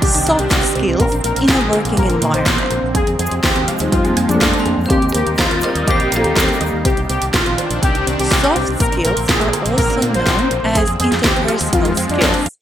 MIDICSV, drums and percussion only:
0, 0, Header, 1, 2, 480
1, 0, Start_track
1, 0, Tempo, 487805
1, 981, Time_signature, 4, 2, 24, 8
1, 12292, End_track
2, 0, Start_track
2, 0, Title_t, "Drums"
2, 21, Note_on_c, 9, 36, 124
2, 22, Note_on_c, 9, 42, 91
2, 119, Note_off_c, 9, 36, 0
2, 120, Note_off_c, 9, 42, 0
2, 142, Note_on_c, 9, 42, 39
2, 241, Note_off_c, 9, 42, 0
2, 262, Note_on_c, 9, 42, 65
2, 360, Note_off_c, 9, 42, 0
2, 382, Note_on_c, 9, 42, 36
2, 480, Note_off_c, 9, 42, 0
2, 501, Note_on_c, 9, 36, 115
2, 503, Note_on_c, 9, 38, 118
2, 503, Note_on_c, 9, 42, 91
2, 599, Note_off_c, 9, 36, 0
2, 601, Note_off_c, 9, 38, 0
2, 601, Note_off_c, 9, 42, 0
2, 623, Note_on_c, 9, 42, 39
2, 721, Note_off_c, 9, 42, 0
2, 742, Note_on_c, 9, 42, 39
2, 841, Note_off_c, 9, 42, 0
2, 981, Note_on_c, 9, 36, 115
2, 982, Note_on_c, 9, 42, 88
2, 1079, Note_off_c, 9, 36, 0
2, 1080, Note_off_c, 9, 42, 0
2, 1102, Note_on_c, 9, 42, 37
2, 1200, Note_off_c, 9, 42, 0
2, 1221, Note_on_c, 9, 42, 63
2, 1320, Note_off_c, 9, 42, 0
2, 1342, Note_on_c, 9, 42, 37
2, 1440, Note_off_c, 9, 42, 0
2, 1461, Note_on_c, 9, 36, 123
2, 1463, Note_on_c, 9, 38, 121
2, 1463, Note_on_c, 9, 42, 91
2, 1559, Note_off_c, 9, 36, 0
2, 1561, Note_off_c, 9, 38, 0
2, 1561, Note_off_c, 9, 42, 0
2, 1582, Note_on_c, 9, 42, 37
2, 1681, Note_off_c, 9, 42, 0
2, 1701, Note_on_c, 9, 42, 62
2, 1800, Note_off_c, 9, 42, 0
2, 1822, Note_on_c, 9, 42, 38
2, 1920, Note_off_c, 9, 42, 0
2, 1941, Note_on_c, 9, 36, 127
2, 1941, Note_on_c, 9, 42, 88
2, 2039, Note_off_c, 9, 36, 0
2, 2040, Note_off_c, 9, 42, 0
2, 2062, Note_on_c, 9, 42, 39
2, 2161, Note_off_c, 9, 42, 0
2, 2183, Note_on_c, 9, 42, 62
2, 2281, Note_off_c, 9, 42, 0
2, 2302, Note_on_c, 9, 42, 37
2, 2401, Note_off_c, 9, 42, 0
2, 2420, Note_on_c, 9, 36, 121
2, 2422, Note_on_c, 9, 38, 127
2, 2422, Note_on_c, 9, 42, 90
2, 2519, Note_off_c, 9, 36, 0
2, 2521, Note_off_c, 9, 38, 0
2, 2521, Note_off_c, 9, 42, 0
2, 2542, Note_on_c, 9, 42, 39
2, 2641, Note_off_c, 9, 42, 0
2, 2662, Note_on_c, 9, 42, 36
2, 2760, Note_off_c, 9, 42, 0
2, 2901, Note_on_c, 9, 36, 117
2, 2901, Note_on_c, 9, 42, 87
2, 2999, Note_off_c, 9, 36, 0
2, 3000, Note_off_c, 9, 42, 0
2, 3022, Note_on_c, 9, 42, 37
2, 3120, Note_off_c, 9, 42, 0
2, 3142, Note_on_c, 9, 42, 62
2, 3240, Note_off_c, 9, 42, 0
2, 3262, Note_on_c, 9, 42, 38
2, 3360, Note_off_c, 9, 42, 0
2, 3381, Note_on_c, 9, 36, 124
2, 3382, Note_on_c, 9, 38, 115
2, 3382, Note_on_c, 9, 42, 85
2, 3479, Note_off_c, 9, 36, 0
2, 3480, Note_off_c, 9, 38, 0
2, 3480, Note_off_c, 9, 42, 0
2, 3501, Note_on_c, 9, 42, 34
2, 3599, Note_off_c, 9, 42, 0
2, 3621, Note_on_c, 9, 42, 61
2, 3719, Note_off_c, 9, 42, 0
2, 3741, Note_on_c, 9, 42, 37
2, 3839, Note_off_c, 9, 42, 0
2, 3861, Note_on_c, 9, 36, 119
2, 3862, Note_on_c, 9, 42, 86
2, 3959, Note_off_c, 9, 36, 0
2, 3960, Note_off_c, 9, 42, 0
2, 3982, Note_on_c, 9, 42, 38
2, 4081, Note_off_c, 9, 42, 0
2, 4101, Note_on_c, 9, 42, 61
2, 4200, Note_off_c, 9, 42, 0
2, 4222, Note_on_c, 9, 42, 36
2, 4320, Note_off_c, 9, 42, 0
2, 4341, Note_on_c, 9, 36, 116
2, 4342, Note_on_c, 9, 38, 124
2, 4342, Note_on_c, 9, 42, 85
2, 4439, Note_off_c, 9, 36, 0
2, 4440, Note_off_c, 9, 38, 0
2, 4440, Note_off_c, 9, 42, 0
2, 4462, Note_on_c, 9, 42, 36
2, 4561, Note_off_c, 9, 42, 0
2, 4582, Note_on_c, 9, 42, 36
2, 4680, Note_off_c, 9, 42, 0
2, 4821, Note_on_c, 9, 36, 118
2, 4822, Note_on_c, 9, 42, 87
2, 4919, Note_off_c, 9, 36, 0
2, 4921, Note_off_c, 9, 42, 0
2, 4942, Note_on_c, 9, 42, 36
2, 5041, Note_off_c, 9, 42, 0
2, 5063, Note_on_c, 9, 42, 62
2, 5161, Note_off_c, 9, 42, 0
2, 5182, Note_on_c, 9, 42, 36
2, 5280, Note_off_c, 9, 42, 0
2, 5301, Note_on_c, 9, 36, 113
2, 5302, Note_on_c, 9, 38, 119
2, 5302, Note_on_c, 9, 42, 86
2, 5400, Note_off_c, 9, 36, 0
2, 5400, Note_off_c, 9, 38, 0
2, 5400, Note_off_c, 9, 42, 0
2, 5422, Note_on_c, 9, 42, 37
2, 5521, Note_off_c, 9, 42, 0
2, 5543, Note_on_c, 9, 42, 59
2, 5641, Note_off_c, 9, 42, 0
2, 5663, Note_on_c, 9, 42, 36
2, 5761, Note_off_c, 9, 42, 0
2, 5781, Note_on_c, 9, 36, 122
2, 5782, Note_on_c, 9, 42, 88
2, 5879, Note_off_c, 9, 36, 0
2, 5880, Note_off_c, 9, 42, 0
2, 5903, Note_on_c, 9, 42, 37
2, 6001, Note_off_c, 9, 42, 0
2, 6022, Note_on_c, 9, 42, 62
2, 6121, Note_off_c, 9, 42, 0
2, 6143, Note_on_c, 9, 42, 36
2, 6242, Note_off_c, 9, 42, 0
2, 6261, Note_on_c, 9, 36, 113
2, 6263, Note_on_c, 9, 38, 119
2, 6263, Note_on_c, 9, 42, 90
2, 6359, Note_off_c, 9, 36, 0
2, 6361, Note_off_c, 9, 38, 0
2, 6361, Note_off_c, 9, 42, 0
2, 6382, Note_on_c, 9, 42, 38
2, 6480, Note_off_c, 9, 42, 0
2, 6501, Note_on_c, 9, 42, 36
2, 6600, Note_off_c, 9, 42, 0
2, 6741, Note_on_c, 9, 36, 109
2, 6741, Note_on_c, 9, 42, 95
2, 6839, Note_off_c, 9, 36, 0
2, 6839, Note_off_c, 9, 42, 0
2, 6861, Note_on_c, 9, 42, 37
2, 6959, Note_off_c, 9, 42, 0
2, 6982, Note_on_c, 9, 42, 64
2, 7080, Note_off_c, 9, 42, 0
2, 7101, Note_on_c, 9, 42, 39
2, 7200, Note_off_c, 9, 42, 0
2, 7221, Note_on_c, 9, 36, 114
2, 7221, Note_on_c, 9, 38, 112
2, 7221, Note_on_c, 9, 42, 89
2, 7319, Note_off_c, 9, 36, 0
2, 7320, Note_off_c, 9, 38, 0
2, 7320, Note_off_c, 9, 42, 0
2, 7342, Note_on_c, 9, 42, 36
2, 7440, Note_off_c, 9, 42, 0
2, 7462, Note_on_c, 9, 42, 63
2, 7560, Note_off_c, 9, 42, 0
2, 7582, Note_on_c, 9, 42, 39
2, 7680, Note_off_c, 9, 42, 0
2, 7701, Note_on_c, 9, 36, 117
2, 7702, Note_on_c, 9, 42, 93
2, 7799, Note_off_c, 9, 36, 0
2, 7801, Note_off_c, 9, 42, 0
2, 7823, Note_on_c, 9, 42, 39
2, 7922, Note_off_c, 9, 42, 0
2, 7944, Note_on_c, 9, 42, 62
2, 8042, Note_off_c, 9, 42, 0
2, 8063, Note_on_c, 9, 42, 37
2, 8162, Note_off_c, 9, 42, 0
2, 8181, Note_on_c, 9, 36, 115
2, 8182, Note_on_c, 9, 38, 115
2, 8182, Note_on_c, 9, 42, 89
2, 8279, Note_off_c, 9, 36, 0
2, 8281, Note_off_c, 9, 38, 0
2, 8281, Note_off_c, 9, 42, 0
2, 8303, Note_on_c, 9, 42, 39
2, 8401, Note_off_c, 9, 42, 0
2, 8422, Note_on_c, 9, 42, 40
2, 8520, Note_off_c, 9, 42, 0
2, 8661, Note_on_c, 9, 36, 112
2, 8661, Note_on_c, 9, 42, 95
2, 8759, Note_off_c, 9, 36, 0
2, 8760, Note_off_c, 9, 42, 0
2, 8781, Note_on_c, 9, 42, 39
2, 8880, Note_off_c, 9, 42, 0
2, 8902, Note_on_c, 9, 42, 66
2, 9000, Note_off_c, 9, 42, 0
2, 9021, Note_on_c, 9, 42, 40
2, 9120, Note_off_c, 9, 42, 0
2, 9141, Note_on_c, 9, 36, 115
2, 9141, Note_on_c, 9, 38, 109
2, 9141, Note_on_c, 9, 42, 94
2, 9239, Note_off_c, 9, 36, 0
2, 9239, Note_off_c, 9, 38, 0
2, 9239, Note_off_c, 9, 42, 0
2, 9262, Note_on_c, 9, 42, 38
2, 9360, Note_off_c, 9, 42, 0
2, 9381, Note_on_c, 9, 42, 67
2, 9480, Note_off_c, 9, 42, 0
2, 9502, Note_on_c, 9, 42, 42
2, 9600, Note_off_c, 9, 42, 0
2, 9621, Note_on_c, 9, 36, 113
2, 9622, Note_on_c, 9, 42, 96
2, 9719, Note_off_c, 9, 36, 0
2, 9721, Note_off_c, 9, 42, 0
2, 9742, Note_on_c, 9, 42, 43
2, 9841, Note_off_c, 9, 42, 0
2, 9862, Note_on_c, 9, 42, 66
2, 9961, Note_off_c, 9, 42, 0
2, 9982, Note_on_c, 9, 42, 38
2, 10081, Note_off_c, 9, 42, 0
2, 10101, Note_on_c, 9, 36, 109
2, 10102, Note_on_c, 9, 38, 110
2, 10102, Note_on_c, 9, 42, 97
2, 10200, Note_off_c, 9, 36, 0
2, 10200, Note_off_c, 9, 38, 0
2, 10200, Note_off_c, 9, 42, 0
2, 10221, Note_on_c, 9, 42, 41
2, 10320, Note_off_c, 9, 42, 0
2, 10342, Note_on_c, 9, 42, 39
2, 10440, Note_off_c, 9, 42, 0
2, 10581, Note_on_c, 9, 36, 107
2, 10581, Note_on_c, 9, 42, 97
2, 10680, Note_off_c, 9, 36, 0
2, 10680, Note_off_c, 9, 42, 0
2, 10701, Note_on_c, 9, 42, 41
2, 10800, Note_off_c, 9, 42, 0
2, 10821, Note_on_c, 9, 42, 68
2, 10919, Note_off_c, 9, 42, 0
2, 10941, Note_on_c, 9, 38, 34
2, 10941, Note_on_c, 9, 42, 41
2, 11039, Note_off_c, 9, 38, 0
2, 11039, Note_off_c, 9, 42, 0
2, 11061, Note_on_c, 9, 36, 115
2, 11061, Note_on_c, 9, 38, 108
2, 11061, Note_on_c, 9, 42, 96
2, 11159, Note_off_c, 9, 36, 0
2, 11159, Note_off_c, 9, 38, 0
2, 11159, Note_off_c, 9, 42, 0
2, 11181, Note_on_c, 9, 42, 39
2, 11280, Note_off_c, 9, 42, 0
2, 11301, Note_on_c, 9, 42, 68
2, 11399, Note_off_c, 9, 42, 0
2, 11422, Note_on_c, 9, 42, 40
2, 11520, Note_off_c, 9, 42, 0
2, 11540, Note_on_c, 9, 42, 97
2, 11541, Note_on_c, 9, 36, 116
2, 11639, Note_off_c, 9, 36, 0
2, 11639, Note_off_c, 9, 42, 0
2, 11661, Note_on_c, 9, 42, 41
2, 11760, Note_off_c, 9, 42, 0
2, 11781, Note_on_c, 9, 42, 66
2, 11880, Note_off_c, 9, 42, 0
2, 11901, Note_on_c, 9, 42, 40
2, 12000, Note_off_c, 9, 42, 0
2, 12021, Note_on_c, 9, 36, 112
2, 12022, Note_on_c, 9, 38, 121
2, 12022, Note_on_c, 9, 42, 102
2, 12119, Note_off_c, 9, 36, 0
2, 12120, Note_off_c, 9, 38, 0
2, 12120, Note_off_c, 9, 42, 0
2, 12141, Note_on_c, 9, 42, 42
2, 12240, Note_off_c, 9, 42, 0
2, 12261, Note_on_c, 9, 42, 40
2, 12292, Note_off_c, 9, 42, 0
2, 12292, End_track
0, 0, End_of_file